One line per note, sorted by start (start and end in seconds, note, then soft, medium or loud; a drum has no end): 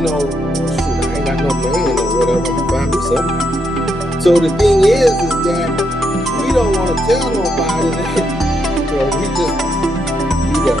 0.00 0.76 E1 medium
0.00 0.74 C3 medium
0.00 0.76 E3 medium
0.00 8.36 E3 medium
0.00 0.74 G3 medium
0.00 0.76 C4 medium
0.00 0.74 D4 medium
0.00 0.76 E4 medium
0.00 0.76 G4 medium
0.00 0.74 A4 medium
0.00 0.76 D5 medium
0.07 shaker medium
0.20 shaker soft
0.31 shaker soft
0.55 shaker medium
0.67 shaker soft
0.78 2.67 E1 medium
0.78 8.36 B2 medium
0.78 4.57 E3 medium
0.78 10.79 G3 medium
0.78 4.57 B3 medium
0.78 4.55 E4 medium
0.78 0.89 E4 medium
0.78 4.57 E4 medium
0.78 10.79 G4 medium
0.78 4.57 G4 medium
0.78 4.57 E5 medium
0.78 1.46 G5 medium
0.78 shaker soft
1.02 1.09 G4 loud
1.02 shaker medium
1.15 high bongo medium
1.15 shaker soft
1.26 1.33 G5 medium
1.26 shaker soft
1.38 1.45 G5 medium
1.50 1.57 B5 medium
1.50 1.72 B5 medium
1.50 high conga medium
1.50 shaker medium
1.63 shaker soft
1.73 1.96 A5 medium
1.73 shaker soft
1.86 1.92 G4 medium
1.86 high conga medium
1.97 2.04 G4 loud
1.97 2.68 B5 medium
1.97 high bongo medium
1.97 shaker medium
2.10 shaker soft
2.21 2.32 G4 medium
2.21 shaker soft
2.34 low conga medium
2.45 2.52 B5 medium
2.45 shaker medium
2.58 high bongo medium
2.58 high conga medium
2.58 shaker soft
2.69 4.57 E1 medium
2.69 2.79 E4 medium
2.69 2.91 B5 medium
2.69 shaker soft
2.81 low conga medium
2.92 3.00 G4 medium
2.92 3.17 D6 loud
2.92 shaker medium
3.05 high bongo medium
3.05 shaker soft
3.16 3.23 G5 medium
3.16 3.38 E6 loud
3.16 shaker soft
3.29 3.35 G5 medium
3.40 3.47 B5 medium
3.40 3.84 E6 medium
3.40 high conga medium
3.40 shaker medium
3.53 high conga medium
3.53 shaker soft
3.64 shaker soft
3.76 3.83 G4 medium
3.76 high conga medium
3.88 3.95 G4 loud
3.88 low conga medium
3.88 shaker medium
4.00 high bongo medium
4.00 shaker soft
4.12 4.22 G4 medium
4.12 shaker soft
4.35 4.42 B5 medium
4.35 low conga medium
4.35 shaker medium
4.48 high conga medium
4.48 shaker soft
4.59 6.47 E1 medium
4.59 8.38 E3 medium
4.59 8.38 B3 medium
4.59 10.79 D4 medium
4.59 4.70 E4 medium
4.59 8.38 E4 medium
4.59 8.38 G4 medium
4.59 8.38 E5 medium
4.59 5.04 G5 medium
4.59 shaker soft
4.83 4.90 G4 medium
4.83 shaker medium
4.96 high bongo medium
4.96 shaker soft
5.07 5.14 G5 medium
5.07 5.29 G5 medium
5.07 shaker soft
5.19 5.26 G5 medium
5.31 5.38 B5 medium
5.31 6.04 E6 loud
5.31 high conga medium
5.31 shaker medium
5.44 shaker soft
5.55 shaker soft
5.67 5.73 G4 medium
5.67 high conga medium
5.78 5.85 G4 loud
5.78 high bongo medium
5.78 shaker medium
5.91 shaker soft
6.02 6.13 G4 medium
6.02 6.13 D6 medium
6.02 shaker soft
6.15 low conga medium
6.26 6.33 B5 medium
6.26 6.48 C6 medium
6.26 shaker medium
6.38 high bongo medium
6.38 high conga medium
6.38 shaker soft
6.50 8.38 E1 medium
6.50 6.60 E4 medium
6.50 6.94 B5 medium
6.50 shaker soft
6.62 low conga medium
6.74 6.81 G4 loud
6.74 shaker medium
6.86 high bongo medium
6.86 shaker soft
6.97 7.04 G5 medium
6.97 7.46 A5 medium
6.97 shaker soft
7.10 7.16 G5 medium
7.21 7.28 B5 medium
7.21 high conga medium
7.21 shaker medium
7.34 high conga medium
7.34 shaker soft
7.45 7.70 G5 medium
7.45 shaker soft
7.57 7.64 G4 medium
7.57 high conga medium
7.69 7.76 B5 medium
7.69 8.13 B5 medium
7.69 low conga medium
7.69 shaker medium
7.81 7.88 E4 medium
7.81 high bongo medium
7.81 shaker soft
7.93 8.00 E5 medium
7.93 shaker soft
8.05 8.09 G5 medium
8.16 8.21 E5 medium
8.16 low conga medium
8.16 shaker medium
8.29 high conga medium
8.29 shaker soft
8.40 10.28 E1 medium
8.40 10.79 C3 medium
8.40 10.79 E3 medium
8.40 10.79 C4 medium
8.40 8.51 D4 medium
8.40 10.79 E4 medium
8.40 10.79 G4 medium
8.40 10.79 D5 medium
8.40 9.14 G5 medium
8.40 shaker soft
8.64 8.71 E4 medium
8.64 shaker medium
8.77 8.83 D4 medium
8.77 high bongo medium
8.77 shaker soft
8.88 8.95 D5 medium
8.88 shaker soft
9.00 9.07 D5 medium
9.12 9.19 E5 medium
9.12 9.34 B5 medium
9.12 high conga medium
9.12 shaker medium
9.25 shaker soft
9.35 9.58 A5 medium
9.35 shaker soft
9.48 9.54 E4 medium
9.48 high conga medium
9.59 9.66 E4 loud
9.59 10.27 B5 medium
9.59 high bongo medium
9.59 shaker medium
9.72 shaker soft
9.83 9.94 E4 medium
9.83 shaker soft
9.96 low conga medium
10.07 10.14 E5 medium
10.07 shaker medium
10.19 high bongo medium
10.19 high conga medium
10.19 shaker soft
10.31 10.79 E1 medium
10.31 10.41 D4 medium
10.31 10.55 B5 loud
10.31 shaker soft
10.43 low conga medium
10.54 10.62 E4 medium
10.54 10.79 D6 medium
10.54 shaker medium
10.67 10.73 D4 loud
10.67 high bongo medium
10.67 shaker soft